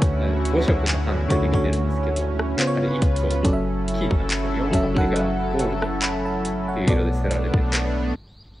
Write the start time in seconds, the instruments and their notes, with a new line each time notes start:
Already playing: fm electric piano D3 A3 F#4 B4 C#5 E5, analog synth pad D3 A3 C#4 E4 F#4
0.02 808-style bass D2, kick, closed hi-hat
0.45 closed hi-hat
0.68 808-style bass D2, kick
0.87 clap, closed hi-hat
1.28 808-style bass D2, fm electric piano D3 A3 F#4 C#5, kick, closed hi-hat
1.52 fm electric piano D3 A3 F#4 C#5, kick
1.73 closed hi-hat
2.16 closed hi-hat
2.39 cross-stick
2.57 fm electric piano C#3 B3 F4 C5, analog synth pad C#3 F4 B4, clap, closed hi-hat
2.67 fm electric piano C#5
3.02 808-style bass C#2, kick, closed hi-hat
3.16 closed hi-hat
3.31 closed hi-hat
3.43 808-style bass F#1, fm electric piano F#3 C#4 A4 D5, analog synth pad F#3 E4 A4, kick, closed hi-hat
3.53 fm electric piano E5
3.88 closed hi-hat
4.11 808-style bass F#1, kick
4.30 clap, closed hi-hat
4.71 808-style bass F#1, fm electric piano F#3 C#4 A4 E5, kick, closed hi-hat
4.94 fm electric piano F#3 C#4 A4 F#5, kick
5.16 closed hi-hat
5.59 fm electric piano C#5 F#5, closed hi-hat
5.82 fm electric piano E5 A5, cross-stick
6.02 fm electric piano F#5 B5, clap, closed hi-hat
6.25 fm electric piano E5 A5
6.45 closed hi-hat
6.68 fm electric piano C#5 F#5
6.86 808-style bass B1, fm electric piano B2 B3 A4 D5, analog synth pad A3 B3 D4, kick, closed hi-hat
7.31 closed hi-hat
7.54 808-style bass B1, kick
7.73 clap, closed hi-hat